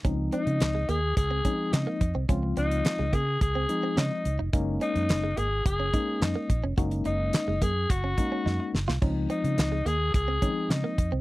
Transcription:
<<
  \new Staff \with { instrumentName = "Alto saxophone" } { \time 4/4 \key des \major \tempo 4 = 107 r8 ees'4 aes'8 aes'4 ees'8. r16 | r8 ees'4 aes'8 aes'4 ees'8. r16 | r8 ees'4 aes'8 aes'4 ees'8. r16 | r8 ees'4 aes'8 ges'4. r8 |
r8 ees'4 aes'8 aes'4 ees'8. r16 | }
  \new Staff \with { instrumentName = "Clean electric guitar" } { \time 4/4 \key des \major des'16 r16 c'16 r8 aes16 bes16 r8 c'16 des'16 r8 bes16 r16 c'16 | des'16 r16 c'16 r8 aes16 bes16 r8 c'16 r16 c'16 des'16 r8 ees'16 | ees'16 r16 des'16 r8 aes16 bes16 r8 des'16 ees'16 r8 bes16 r16 des'16 | ges'16 r16 ees'16 r8 aes16 bes16 r8 des'16 r16 des'16 ees'16 r8 f'16 |
des'16 r16 c'16 r8 aes16 bes16 r8 c'16 des'16 r8 bes16 r16 c'16 | }
  \new Staff \with { instrumentName = "Tine electric piano" } { \time 4/4 \key des \major <f aes c' ees'>4. r4 <f aes c' ees'>4 r8 | <f aes c' f'>4. r4 <f aes c' ees'>4 r8 | <aes bes des' ees'>4. r4 <aes bes des' ees'>4 r8 | <aes bes des' ees'>4. r4 <aes bes des' ees'>4 r8 |
<f aes c' ees'>4. r4 <ees f aes c' ees'>4 r8 | }
  \new Staff \with { instrumentName = "Fingered electric bass" } { \clef bass \time 4/4 \key des \major des,8 r16 des16 des,8 ees,8 des,8 r8 des16 r16 f,16 c,16 | des,8 des,8 r16 des,16 des8 des,8 r8 des16 r16 des,16 f,,16 | ges,,8 r16 ges,16 ges,,8 aes,,8 ges,,8 r8 ges,16 r16 bes,,16 f,,16 | ges,,8 ges,,8 r16 ges,,16 ges,8 ges,,8 r8 ges,16 r16 ges,,16 c,16 |
des,8 r16 des16 des,8 ees,8 des,8 r8 des16 r16 f,16 c,16 | }
  \new DrumStaff \with { instrumentName = "Drums" } \drummode { \time 4/4 <hh bd>8 hh16 hh16 <hc hh sn>8 hh8 <hh bd>8 <hh bd>8 <hc hh sn>8 <hh bd>8 | <hh bd>8 hh16 hh16 <hc hh sn>8 <hh bd>8 <hh bd>8 hh8 <hc hh sn>8 hh8 | <hh bd>8 hh16 hh16 <hc hh sn>8 hh8 <hh bd>8 <hh bd>8 <hc hh sn>8 <hh bd>8 | <hh bd>16 hh16 hh8 <hc hh sn>8 <hh bd>8 <hh bd>8 <hh bd>8 sn8 sn16 sn16 |
<cymc bd>8 hh16 hh16 <hc hh sn>8 hh8 <hh bd>8 <hh bd>8 <hc hh sn>8 <hh bd>8 | }
>>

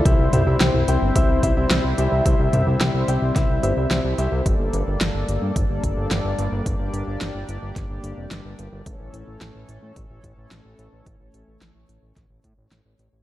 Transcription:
<<
  \new Staff \with { instrumentName = "Grand piano" } { \time 4/4 \key c \mixolydian \tempo 4 = 109 <e' g' c'' e''>8 <e' g' c'' e''>16 <e' g' c'' e''>16 <e' g' c'' g''>8 <e' g' c'' g''>8 <e' g' c'' e''>8 <e' g' c'' e''>16 <e' g' c'' e''>16 <e' g' c'' e''>16 r16 <e' g' c'' e''>8 | <e' g' c'' e''>8 <e' g' c'' e''>16 <e' g' c'' e''>16 <e' g' c'' g''>8 <e' g' c'' g''>8 <e' g' c'' e''>8 <e' g' c'' e''>16 <e' g' c'' e''>16 <e' g' c'' e''>16 r16 <e' g' c'' e''>8 | r1 | r1 |
r1 | r1 | }
  \new Staff \with { instrumentName = "Analog synth pad" } { \time 4/4 \key c \mixolydian << { <g c' e' e''>1~ | <g c' e' e''>1 | <g bes d' d''>1~ | <g bes d' d''>1 |
<e a cis' cis''>1~ | <e a cis' cis''>1 | } \\ { c''1~ | c''1 | a'1 | g'1 |
a'1~ | a'1 | } >> }
  \new Staff \with { instrumentName = "Analog synth bass" } { \clef bass \time 4/4 \key c \mixolydian c,16 c,16 c,16 c,16 c,16 c,16 c,16 g,,16 c,16 c,16 c,16 c,16 c,16 c,16 c,16 c,16 | c,16 c,16 c,16 c,16 c,16 c,16 c,16 c,16 c,16 c,16 g,,16 c,16 c,16 c,16 c,16 c,16 | g,,16 g,,16 g,,16 g,,16 g,,16 g,,16 g,,16 g,16 g,,16 g,,16 g,,16 g,,16 g,,16 g,,16 g,,16 g,,16 | g,,16 g,,16 g,,16 g,,16 g,,16 g,,16 g,,16 g,,16 g,,16 g,,16 g,,16 f,,16 g,,16 g,,16 g,,16 g,,16 |
a,,16 a,,16 a,,16 a,,16 a,,16 a,,16 a,,16 a,16 a,,16 a,,16 a,,16 a,,16 a,,16 a,,16 a,,16 a,,16 | a,,16 a,,16 a,,16 a,,16 a,,16 a,,16 a,,16 a,,16 a,,16 a,,16 a,16 a,,16 a,,16 a,,16 a,,16 a,,16 | }
  \new DrumStaff \with { instrumentName = "Drums" } \drummode { \time 4/4 <hh bd>8 <hh toml>8 <hh sn>16 toml16 hh8 <hh bd>8 <hh bd>8 <hh sn>8 hh8 | <hh bd>8 <hh toml>8 <hh sn>8 hh8 <hh bd sn>8 hh8 <hh sn>8 hh8 | <hh bd>8 hh8 <hh sn>8 hh8 <hh bd>8 <hh bd>8 <hh sn>8 hh8 | <hh bd>8 hh8 <hh sn>8 hh8 <hh bd sn>8 hh8 <hh sn>8 hh8 |
<hh bd>8 hh8 <hh sn>8 hh8 <hh bd>8 <hh bd>8 <hh sn>8 hh8 | <hh bd>8 hh8 <hh sn>8 hh8 <hh bd sn>8 <hh bd>8 <hh sn>8 hh8 | }
>>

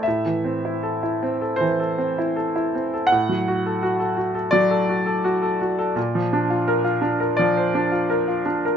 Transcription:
\new Staff \with { instrumentName = "Grand piano" } { \time 4/4 \key d \mixolydian \tempo 4 = 84 << { e''2 c''2 | fis''2 d''2~ | d''2 d''4. r8 | } \\ { a,16 e16 c'16 e'16 a'16 e'16 c'16 a'16 e16 a'16 c'16 e'16 a'16 e'16 c'16 a'16 | a,16 fis16 fis'16 a'16 fis'16 a'16 fis'16 a'16 fis16 a'16 fis'16 a'16 fis'16 a'16 fis'16 a'16 | bes,16 f16 d'16 f'16 bes'16 f'16 d'16 bes'16 f16 c''16 d'16 f'16 bes'16 f'16 d'16 bes'16 | } >> }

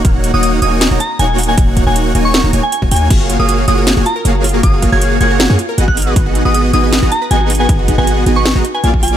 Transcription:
<<
  \new Staff \with { instrumentName = "Synth bell" } { \time 4/4 \key gis \dorian \tempo 4 = 157 r8. dis'''16 dis'''16 r16 dis'''16 r8. ais''16 r16 gis''16 r8 gis''16 | r8. gis''16 r8. cis'''16 cis'''16 r8 gis''16 gis''16 r16 gis''8 | r8. dis'''16 dis'''16 r16 dis'''16 r8. ais''16 r4 r16 | dis'''16 r8 gis'''16 r8 gis'''16 r4. fis'''16 r8 |
r8. dis'''16 dis'''16 r16 dis'''16 r8. ais''16 r16 gis''16 r8 gis''16 | r8. gis''16 r8. cis'''16 cis'''16 r8 gis''16 gis''16 r16 gis''8 | }
  \new Staff \with { instrumentName = "Supersaw synth" } { \time 4/4 \key gis \dorian <ais dis' fis' cis'' fis''>8. <ais dis' fis' cis'' fis''>8. <ais dis' fis' cis'' gis''>8. <ais dis' fis' cis'' ais''>16 r8 <ais dis' fis' cis'' fis''>4 | <ais dis' fis' cis'' fis''>8. <ais dis' fis' cis'' fis''>8. <ais dis' fis' cis'' gis''>8. <ais dis' fis' cis'' ais''>16 <ais dis' fis' cis'' gis''>16 r8 <ais dis' fis' cis'' gis''>16 <ais dis' fis' cis'' gis''>8 | <ais fis' gis' cis'' eis''>8. <ais fis' gis' cis'' eis''>8. <ais fis' gis' cis'' fis''>8. <ais fis' gis' cis'' gis''>16 r8 <ais fis' gis' cis'' eis''>4 | <ais fis' gis' cis'' eis''>8. <ais fis' gis' cis'' eis''>8. <ais fis' gis' cis'' fis''>8. <ais fis' gis' cis'' gis''>16 r8 <b fis' gis' dis'' fis''>4 |
<b fis' gis' dis'' fis''>8. <b fis' gis' dis'' fis''>8. <b fis' gis' dis'' gis''>8. <b fis' gis' dis'' ais''>16 r8 <b fis' gis' dis'' fis''>4 | <b fis' gis' dis'' fis''>8. <b fis' gis' dis'' fis''>8. <b fis' gis' dis'' gis''>8. <b fis' gis' dis'' ais''>16 r8 <ais eis' gis' d'' eis''>4 | }
  \new Staff \with { instrumentName = "Synth arpeggio sound" } { \time 4/4 \key gis \dorian r1 | r1 | eis'16 fis'16 eis'16 ais'16 fis'16 fis'16 eis'16 ais'16 eis'16 fis'16 eis'16 ais'16 fis'16 fis'16 eis'16 ais'16 | eis'16 fis'16 eis'16 ais'16 fis'16 fis'16 eis'16 ais'16 eis'16 fis'16 eis'16 ais'16 fis'16 fis'16 dis'16 b'16 |
dis'16 fis'16 dis'16 b'16 fis'16 fis'16 dis'16 b'16 dis'16 fis'16 dis'16 b'16 fis'16 fis'16 dis'16 b'16 | dis'16 fis'16 dis'16 b'16 fis'16 fis'16 dis'16 b'16 dis'16 fis'16 dis'16 b'16 fis'16 fis'16 eis'16 d''16 | }
  \new Staff \with { instrumentName = "808-style bass" } { \clef bass \time 4/4 \key gis \dorian dis,,8. dis,,8. dis,,8. dis,,16 r8 dis,,4 | dis,,8. dis,,8. dis,,8. dis,,16 dis,,16 r8 dis,,16 dis,8 | fis,,8. fis,,8. fis,,8. fis,,16 r8 fis,,4 | fis,,8. fis,,8. fis,,8. fis,16 r8 gis,,4 |
gis,,8. gis,,8. gis,,8. gis,,16 r8 gis,,4 | gis,,8. gis,,8. gis,,8. gis,,16 r8 ais,,4 | }
  \new DrumStaff \with { instrumentName = "Drums" } \drummode { \time 4/4 <hh bd>8 hh8 hh8 hh8 <hh sn>8 hh8 hh8 hho32 hh16. | <hh bd>8 <hh bd>8 hh8 hh8 <hh sn>8 hh8 hh16 bd16 hho32 hh16. | <cymc hh bd>8 hh8 hh8 hh8 <hh sn>8 hh8 hh8 hho32 hh16. | <hh bd>8 <hh bd>8 hh8 hh8 <hh sn>8 hh8 hh16 bd16 hho32 hh16. |
<hh bd>8 hh8 hh8 hh8 <hh sn>8 hh8 hh8 hho32 hh16. | <hh bd>8 <hh bd>8 hh8 hh8 <hh sn>8 hh8 hh16 bd16 hho32 hh16. | }
>>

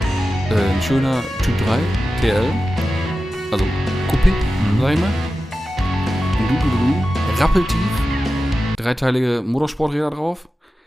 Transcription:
<<
  \new Staff \with { instrumentName = "Lead electric guitar" } { \time 4/4 \key cis \dorian \tempo 4 = 110 ais''16 gis''16 fis''16 dis''16 fis''16 dis''16 cis''16 ais'16 cis''8 ais'8 r4 | a''8 fis''8 cis''8 fis'8 fis'2 | r2 a''16 fis''16 cis'''16 a''16 fis''16 cis'''16 a''16 fis''16 | cis'''16 a''16 fis''16 cis'''16 cis'''2 r4 | }
  \new Staff \with { instrumentName = "Distorted electric guitar" } { \clef bass \time 4/4 \key cis \dorian <fis, cis fis>8 <fis, cis>8 <e b e'>8 r4 <fis, cis fis>4 <b, fis b>8 | <fis, cis fis>8 <fis, cis>8 <e b e'>8 r4 <fis, cis fis>4 <b, fis b>8 | <fis, cis fis>8 <fis, cis>8 <e b e'>8 r4 <fis, cis fis>4 <b, fis b>8 | <fis, cis fis>8 <fis, cis>8 <e b e'>8 r8 <a, e a>8 <cis gis cis'>4 <a, e a>8 | }
  \new Staff \with { instrumentName = "Overdriven electric guitar" } { \clef bass \time 4/4 \key cis \dorian <fis, cis fis>8 <fis, cis>8 <e b e'>8 r4 <fis, cis fis>4 <b, fis b>8 | <fis, cis fis>8 <fis, cis>8 <e b e'>8 r4 <fis, cis fis>4 <b, fis b>8 | <fis, cis fis>8 <fis, cis>8 <e b e'>8 r4 <fis, cis fis>4 <b, fis b>8 | <fis, cis fis>8 <fis, cis>8 <e b e'>8 r8 <a, e a>8 <cis gis cis'>4 <a, e a>8 | }
  \new Staff \with { instrumentName = "Picked electric bass" } { \clef bass \time 4/4 \key cis \dorian fis,,8 fis,,8 e,8 r4 fis,,4 b,,8 | fis,,8 fis,,8 e,8 r4 fis,,4 b,,8 | fis,,8 fis,,8 e,8 r4 fis,,4 b,,8 | fis,,8 fis,,8 e,8 r8 a,,8 cis,4 a,,8 | }
  \new DrumStaff \with { instrumentName = "Drums" } \drummode { \time 4/4 <cymc bd>4 <hho sn>4 hho8 bd8 <hho sn>8 bd8 | <hho bd>4 <hho sn>4 hho8 bd8 <hho sn>8 bd8 | <hho bd>4 <hho sn>4 hho8 bd8 <hho sn>8 bd8 | <hho bd>4 <hho sn>4 <hho bd>8 bd8 <hho sn>8 bd8 | }
>>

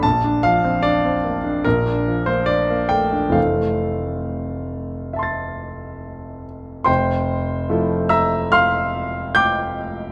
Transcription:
<<
  \new Staff \with { instrumentName = "Grand piano" } { \time 4/4 \key f \major \tempo 4 = 71 << { r1 | r2 <e'' a'' c''' a'''>2 | <c'' g''>4. <e'' bes''>8 <f'' c'''>4 <g'' d'''>4 | } \\ { a''8 f''8 d''4 bes'8. c''16 d''8 g''8 | f''2.~ f''8 r8 | c'''4. e'''8 f'''4 g'''4 | } >> }
  \new Staff \with { instrumentName = "Grand piano" } { \time 4/4 \key f \major bes,,16 d'16 f16 c'16 d'16 c'16 bes16 d'16 bes,,16 d'16 f16 bes16 d'16 bes16 a16 d'16 | <f,, e a c' a'>1 | f,,4 <f a e' a'>2. | }
>>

